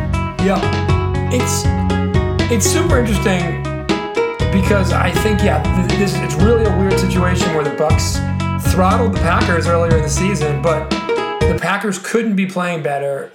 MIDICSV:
0, 0, Header, 1, 5, 480
1, 0, Start_track
1, 0, Tempo, 500835
1, 852, Time_signature, 7, 2, 24, 8
1, 11098, End_track
2, 0, Start_track
2, 0, Title_t, "Hollow-body jazz guitar"
2, 0, Program_c, 0, 26
2, 0, Note_on_c, 0, 66, 65
2, 577, Note_off_c, 0, 66, 0
2, 600, Note_on_c, 0, 68, 74
2, 848, Note_on_c, 0, 66, 72
2, 853, Note_off_c, 0, 68, 0
2, 1339, Note_on_c, 0, 68, 76
2, 1344, Note_off_c, 0, 66, 0
2, 1812, Note_off_c, 0, 68, 0
2, 1823, Note_on_c, 0, 68, 73
2, 2065, Note_off_c, 0, 68, 0
2, 2066, Note_on_c, 0, 66, 69
2, 2292, Note_off_c, 0, 66, 0
2, 2296, Note_on_c, 0, 64, 69
2, 2360, Note_off_c, 0, 64, 0
2, 2542, Note_on_c, 0, 66, 71
2, 3746, Note_on_c, 0, 68, 73
2, 3774, Note_off_c, 0, 66, 0
2, 3964, Note_off_c, 0, 68, 0
2, 3997, Note_on_c, 0, 70, 91
2, 4228, Note_off_c, 0, 70, 0
2, 4232, Note_on_c, 0, 71, 92
2, 4944, Note_off_c, 0, 71, 0
2, 4948, Note_on_c, 0, 68, 96
2, 5675, Note_off_c, 0, 68, 0
2, 5679, Note_on_c, 0, 66, 73
2, 6145, Note_off_c, 0, 66, 0
2, 6149, Note_on_c, 0, 68, 79
2, 6621, Note_off_c, 0, 68, 0
2, 6625, Note_on_c, 0, 70, 76
2, 7115, Note_off_c, 0, 70, 0
2, 7119, Note_on_c, 0, 68, 63
2, 7443, Note_off_c, 0, 68, 0
2, 10628, Note_on_c, 0, 70, 73
2, 10692, Note_off_c, 0, 70, 0
2, 10715, Note_on_c, 0, 68, 91
2, 10935, Note_off_c, 0, 68, 0
2, 10939, Note_on_c, 0, 70, 88
2, 11098, Note_off_c, 0, 70, 0
2, 11098, End_track
3, 0, Start_track
3, 0, Title_t, "Clean electric guitar"
3, 0, Program_c, 1, 27
3, 130, Note_on_c, 1, 64, 65
3, 277, Note_off_c, 1, 64, 0
3, 371, Note_on_c, 1, 66, 67
3, 518, Note_off_c, 1, 66, 0
3, 615, Note_on_c, 1, 64, 69
3, 761, Note_off_c, 1, 64, 0
3, 856, Note_on_c, 1, 64, 77
3, 1002, Note_off_c, 1, 64, 0
3, 1095, Note_on_c, 1, 61, 67
3, 1241, Note_off_c, 1, 61, 0
3, 1342, Note_on_c, 1, 64, 78
3, 1486, Note_off_c, 1, 64, 0
3, 1580, Note_on_c, 1, 61, 64
3, 1725, Note_off_c, 1, 61, 0
3, 1820, Note_on_c, 1, 61, 75
3, 1965, Note_off_c, 1, 61, 0
3, 2060, Note_on_c, 1, 63, 62
3, 2205, Note_off_c, 1, 63, 0
3, 2304, Note_on_c, 1, 64, 77
3, 2447, Note_off_c, 1, 64, 0
3, 2540, Note_on_c, 1, 61, 61
3, 2685, Note_off_c, 1, 61, 0
3, 2783, Note_on_c, 1, 63, 68
3, 2927, Note_off_c, 1, 63, 0
3, 3020, Note_on_c, 1, 64, 65
3, 3165, Note_off_c, 1, 64, 0
3, 3273, Note_on_c, 1, 66, 69
3, 3414, Note_off_c, 1, 66, 0
3, 3498, Note_on_c, 1, 63, 70
3, 3644, Note_off_c, 1, 63, 0
3, 3737, Note_on_c, 1, 64, 70
3, 3883, Note_off_c, 1, 64, 0
3, 3991, Note_on_c, 1, 64, 65
3, 4133, Note_off_c, 1, 64, 0
3, 4226, Note_on_c, 1, 63, 77
3, 4370, Note_off_c, 1, 63, 0
3, 4469, Note_on_c, 1, 61, 66
3, 4612, Note_off_c, 1, 61, 0
3, 4708, Note_on_c, 1, 61, 69
3, 4851, Note_off_c, 1, 61, 0
3, 4947, Note_on_c, 1, 64, 73
3, 5090, Note_off_c, 1, 64, 0
3, 5174, Note_on_c, 1, 63, 67
3, 5322, Note_off_c, 1, 63, 0
3, 5409, Note_on_c, 1, 64, 61
3, 5558, Note_off_c, 1, 64, 0
3, 5655, Note_on_c, 1, 66, 69
3, 5802, Note_off_c, 1, 66, 0
3, 5893, Note_on_c, 1, 64, 68
3, 6041, Note_off_c, 1, 64, 0
3, 6123, Note_on_c, 1, 61, 65
3, 6274, Note_off_c, 1, 61, 0
3, 6372, Note_on_c, 1, 63, 68
3, 6520, Note_off_c, 1, 63, 0
3, 6629, Note_on_c, 1, 64, 72
3, 6772, Note_off_c, 1, 64, 0
3, 6860, Note_on_c, 1, 64, 66
3, 7006, Note_off_c, 1, 64, 0
3, 7103, Note_on_c, 1, 63, 78
3, 7248, Note_off_c, 1, 63, 0
3, 7337, Note_on_c, 1, 61, 74
3, 7484, Note_off_c, 1, 61, 0
3, 7573, Note_on_c, 1, 64, 84
3, 7721, Note_off_c, 1, 64, 0
3, 7807, Note_on_c, 1, 61, 63
3, 7957, Note_off_c, 1, 61, 0
3, 8052, Note_on_c, 1, 64, 77
3, 8200, Note_off_c, 1, 64, 0
3, 8290, Note_on_c, 1, 61, 69
3, 8439, Note_off_c, 1, 61, 0
3, 8533, Note_on_c, 1, 61, 69
3, 8681, Note_off_c, 1, 61, 0
3, 8772, Note_on_c, 1, 63, 64
3, 8920, Note_off_c, 1, 63, 0
3, 9015, Note_on_c, 1, 64, 72
3, 9162, Note_off_c, 1, 64, 0
3, 9252, Note_on_c, 1, 61, 63
3, 9400, Note_off_c, 1, 61, 0
3, 9499, Note_on_c, 1, 63, 72
3, 9645, Note_off_c, 1, 63, 0
3, 9747, Note_on_c, 1, 64, 70
3, 9890, Note_off_c, 1, 64, 0
3, 9982, Note_on_c, 1, 66, 71
3, 10127, Note_off_c, 1, 66, 0
3, 10224, Note_on_c, 1, 63, 67
3, 10368, Note_off_c, 1, 63, 0
3, 10457, Note_on_c, 1, 64, 72
3, 10604, Note_off_c, 1, 64, 0
3, 10704, Note_on_c, 1, 64, 68
3, 10849, Note_off_c, 1, 64, 0
3, 10933, Note_on_c, 1, 63, 78
3, 11081, Note_off_c, 1, 63, 0
3, 11098, End_track
4, 0, Start_track
4, 0, Title_t, "Picked electric bass"
4, 0, Program_c, 2, 34
4, 0, Note_on_c, 2, 30, 66
4, 230, Note_off_c, 2, 30, 0
4, 372, Note_on_c, 2, 32, 75
4, 588, Note_off_c, 2, 32, 0
4, 612, Note_on_c, 2, 30, 64
4, 828, Note_off_c, 2, 30, 0
4, 854, Note_on_c, 2, 30, 83
4, 1058, Note_off_c, 2, 30, 0
4, 1097, Note_on_c, 2, 30, 77
4, 1505, Note_off_c, 2, 30, 0
4, 1577, Note_on_c, 2, 42, 66
4, 1985, Note_off_c, 2, 42, 0
4, 2053, Note_on_c, 2, 30, 77
4, 2775, Note_off_c, 2, 30, 0
4, 2775, Note_on_c, 2, 37, 77
4, 3595, Note_off_c, 2, 37, 0
4, 4218, Note_on_c, 2, 28, 85
4, 4832, Note_off_c, 2, 28, 0
4, 4929, Note_on_c, 2, 28, 70
4, 5342, Note_off_c, 2, 28, 0
4, 5409, Note_on_c, 2, 35, 73
4, 5616, Note_off_c, 2, 35, 0
4, 5648, Note_on_c, 2, 37, 83
4, 6061, Note_off_c, 2, 37, 0
4, 6131, Note_on_c, 2, 28, 72
4, 6543, Note_off_c, 2, 28, 0
4, 6604, Note_on_c, 2, 35, 67
4, 6814, Note_off_c, 2, 35, 0
4, 6841, Note_on_c, 2, 28, 89
4, 7052, Note_off_c, 2, 28, 0
4, 7571, Note_on_c, 2, 30, 82
4, 7778, Note_off_c, 2, 30, 0
4, 7802, Note_on_c, 2, 30, 73
4, 8218, Note_off_c, 2, 30, 0
4, 8298, Note_on_c, 2, 42, 67
4, 8707, Note_off_c, 2, 42, 0
4, 8775, Note_on_c, 2, 30, 73
4, 9494, Note_off_c, 2, 30, 0
4, 9494, Note_on_c, 2, 37, 71
4, 10315, Note_off_c, 2, 37, 0
4, 10938, Note_on_c, 2, 30, 80
4, 11098, Note_off_c, 2, 30, 0
4, 11098, End_track
5, 0, Start_track
5, 0, Title_t, "Drums"
5, 129, Note_on_c, 9, 82, 40
5, 135, Note_on_c, 9, 42, 56
5, 225, Note_off_c, 9, 82, 0
5, 231, Note_off_c, 9, 42, 0
5, 371, Note_on_c, 9, 38, 53
5, 371, Note_on_c, 9, 42, 74
5, 467, Note_off_c, 9, 38, 0
5, 467, Note_off_c, 9, 42, 0
5, 538, Note_on_c, 9, 38, 66
5, 616, Note_on_c, 9, 42, 53
5, 616, Note_on_c, 9, 82, 15
5, 634, Note_off_c, 9, 38, 0
5, 698, Note_on_c, 9, 38, 86
5, 711, Note_off_c, 9, 82, 0
5, 712, Note_off_c, 9, 42, 0
5, 793, Note_off_c, 9, 38, 0
5, 858, Note_on_c, 9, 36, 90
5, 860, Note_on_c, 9, 42, 72
5, 954, Note_off_c, 9, 36, 0
5, 956, Note_off_c, 9, 42, 0
5, 1102, Note_on_c, 9, 42, 52
5, 1198, Note_off_c, 9, 42, 0
5, 1342, Note_on_c, 9, 38, 33
5, 1342, Note_on_c, 9, 42, 85
5, 1438, Note_off_c, 9, 38, 0
5, 1438, Note_off_c, 9, 42, 0
5, 1576, Note_on_c, 9, 36, 63
5, 1577, Note_on_c, 9, 42, 48
5, 1672, Note_off_c, 9, 36, 0
5, 1673, Note_off_c, 9, 42, 0
5, 1818, Note_on_c, 9, 42, 78
5, 1914, Note_off_c, 9, 42, 0
5, 2053, Note_on_c, 9, 42, 49
5, 2056, Note_on_c, 9, 36, 71
5, 2149, Note_off_c, 9, 42, 0
5, 2151, Note_off_c, 9, 36, 0
5, 2293, Note_on_c, 9, 38, 96
5, 2293, Note_on_c, 9, 42, 77
5, 2389, Note_off_c, 9, 38, 0
5, 2389, Note_off_c, 9, 42, 0
5, 2539, Note_on_c, 9, 42, 47
5, 2635, Note_off_c, 9, 42, 0
5, 2776, Note_on_c, 9, 36, 91
5, 2776, Note_on_c, 9, 42, 63
5, 2872, Note_off_c, 9, 36, 0
5, 2872, Note_off_c, 9, 42, 0
5, 3013, Note_on_c, 9, 42, 54
5, 3109, Note_off_c, 9, 42, 0
5, 3256, Note_on_c, 9, 42, 69
5, 3352, Note_off_c, 9, 42, 0
5, 3495, Note_on_c, 9, 42, 54
5, 3591, Note_off_c, 9, 42, 0
5, 3731, Note_on_c, 9, 38, 98
5, 3731, Note_on_c, 9, 42, 72
5, 3827, Note_off_c, 9, 38, 0
5, 3827, Note_off_c, 9, 42, 0
5, 3975, Note_on_c, 9, 42, 52
5, 4071, Note_off_c, 9, 42, 0
5, 4212, Note_on_c, 9, 42, 69
5, 4218, Note_on_c, 9, 36, 87
5, 4308, Note_off_c, 9, 42, 0
5, 4314, Note_off_c, 9, 36, 0
5, 4460, Note_on_c, 9, 38, 30
5, 4460, Note_on_c, 9, 42, 50
5, 4556, Note_off_c, 9, 38, 0
5, 4556, Note_off_c, 9, 42, 0
5, 4697, Note_on_c, 9, 42, 82
5, 4793, Note_off_c, 9, 42, 0
5, 4933, Note_on_c, 9, 38, 28
5, 4933, Note_on_c, 9, 42, 60
5, 4937, Note_on_c, 9, 36, 63
5, 5029, Note_off_c, 9, 38, 0
5, 5029, Note_off_c, 9, 42, 0
5, 5033, Note_off_c, 9, 36, 0
5, 5172, Note_on_c, 9, 42, 82
5, 5267, Note_off_c, 9, 42, 0
5, 5411, Note_on_c, 9, 42, 57
5, 5416, Note_on_c, 9, 36, 59
5, 5507, Note_off_c, 9, 42, 0
5, 5512, Note_off_c, 9, 36, 0
5, 5650, Note_on_c, 9, 38, 103
5, 5650, Note_on_c, 9, 42, 85
5, 5746, Note_off_c, 9, 38, 0
5, 5746, Note_off_c, 9, 42, 0
5, 5894, Note_on_c, 9, 42, 51
5, 5990, Note_off_c, 9, 42, 0
5, 6131, Note_on_c, 9, 42, 71
5, 6136, Note_on_c, 9, 36, 90
5, 6227, Note_off_c, 9, 42, 0
5, 6232, Note_off_c, 9, 36, 0
5, 6376, Note_on_c, 9, 42, 62
5, 6472, Note_off_c, 9, 42, 0
5, 6619, Note_on_c, 9, 38, 32
5, 6619, Note_on_c, 9, 42, 69
5, 6715, Note_off_c, 9, 38, 0
5, 6715, Note_off_c, 9, 42, 0
5, 6856, Note_on_c, 9, 42, 50
5, 6952, Note_off_c, 9, 42, 0
5, 7096, Note_on_c, 9, 38, 92
5, 7096, Note_on_c, 9, 42, 70
5, 7192, Note_off_c, 9, 38, 0
5, 7192, Note_off_c, 9, 42, 0
5, 7333, Note_on_c, 9, 42, 51
5, 7429, Note_off_c, 9, 42, 0
5, 7570, Note_on_c, 9, 42, 66
5, 7574, Note_on_c, 9, 82, 58
5, 7575, Note_on_c, 9, 36, 99
5, 7666, Note_off_c, 9, 42, 0
5, 7670, Note_off_c, 9, 36, 0
5, 7670, Note_off_c, 9, 82, 0
5, 7812, Note_on_c, 9, 42, 53
5, 7908, Note_off_c, 9, 42, 0
5, 8050, Note_on_c, 9, 42, 73
5, 8146, Note_off_c, 9, 42, 0
5, 8293, Note_on_c, 9, 42, 53
5, 8298, Note_on_c, 9, 36, 62
5, 8389, Note_off_c, 9, 42, 0
5, 8394, Note_off_c, 9, 36, 0
5, 8537, Note_on_c, 9, 42, 82
5, 8539, Note_on_c, 9, 82, 54
5, 8633, Note_off_c, 9, 42, 0
5, 8635, Note_off_c, 9, 82, 0
5, 8780, Note_on_c, 9, 38, 28
5, 8780, Note_on_c, 9, 42, 54
5, 8781, Note_on_c, 9, 36, 63
5, 8876, Note_off_c, 9, 38, 0
5, 8876, Note_off_c, 9, 42, 0
5, 8877, Note_off_c, 9, 36, 0
5, 9015, Note_on_c, 9, 82, 18
5, 9021, Note_on_c, 9, 38, 102
5, 9021, Note_on_c, 9, 42, 82
5, 9110, Note_off_c, 9, 82, 0
5, 9116, Note_off_c, 9, 38, 0
5, 9116, Note_off_c, 9, 42, 0
5, 9255, Note_on_c, 9, 82, 40
5, 9258, Note_on_c, 9, 42, 55
5, 9351, Note_off_c, 9, 82, 0
5, 9354, Note_off_c, 9, 42, 0
5, 9496, Note_on_c, 9, 42, 82
5, 9500, Note_on_c, 9, 36, 92
5, 9592, Note_off_c, 9, 42, 0
5, 9596, Note_off_c, 9, 36, 0
5, 9741, Note_on_c, 9, 38, 33
5, 9741, Note_on_c, 9, 42, 65
5, 9836, Note_off_c, 9, 38, 0
5, 9836, Note_off_c, 9, 42, 0
5, 9978, Note_on_c, 9, 42, 88
5, 9982, Note_on_c, 9, 82, 17
5, 10074, Note_off_c, 9, 42, 0
5, 10078, Note_off_c, 9, 82, 0
5, 10224, Note_on_c, 9, 42, 59
5, 10232, Note_on_c, 9, 82, 40
5, 10319, Note_off_c, 9, 42, 0
5, 10328, Note_off_c, 9, 82, 0
5, 10460, Note_on_c, 9, 38, 97
5, 10460, Note_on_c, 9, 42, 70
5, 10464, Note_on_c, 9, 82, 15
5, 10555, Note_off_c, 9, 38, 0
5, 10555, Note_off_c, 9, 42, 0
5, 10560, Note_off_c, 9, 82, 0
5, 10695, Note_on_c, 9, 42, 50
5, 10791, Note_off_c, 9, 42, 0
5, 10935, Note_on_c, 9, 42, 73
5, 10937, Note_on_c, 9, 36, 98
5, 10941, Note_on_c, 9, 82, 57
5, 11031, Note_off_c, 9, 42, 0
5, 11033, Note_off_c, 9, 36, 0
5, 11037, Note_off_c, 9, 82, 0
5, 11098, End_track
0, 0, End_of_file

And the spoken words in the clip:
Yep. It's it's super interesting because I think yeah, th- this it's really a weird situation where the Bucks throttled the Packers earlier in the season, but the Packers couldn't be playing better.